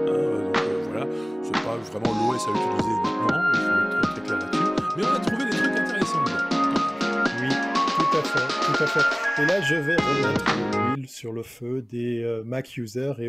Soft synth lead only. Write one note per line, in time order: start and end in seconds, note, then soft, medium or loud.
0.00 1.55 A#4 loud
2.05 2.31 G#5 medium
2.30 2.56 C6 medium
2.54 3.06 A#5 loud
3.04 3.28 C6 medium
3.29 3.99 F6 loud
4.03 4.15 D#6 loud
4.28 4.51 F6 loud
4.53 4.99 D#6 loud
5.03 5.14 D#6 loud
5.28 6.03 G#6 loud
6.02 6.28 C#6 loud
6.27 6.51 F6 loud
6.51 6.97 D#6 loud
7.01 7.27 F6 loud
7.26 7.75 G#6 loud
7.75 8.26 C#6 loud
8.25 8.49 F6 loud
8.50 8.73 D#6 loud
8.74 9.21 F6 loud
9.24 9.94 G#6 loud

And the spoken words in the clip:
Hein, donc voilà, c'est pas vraiment l'OS à utiliser maintenant. Il faut être très clair là-dessus. Mais on a trouvé des trucs intéressants dedans, quand même. Oui, tout à fait, tout à fait. Et là, je vais remettre de l'huile sur le feu des euh, Mac users et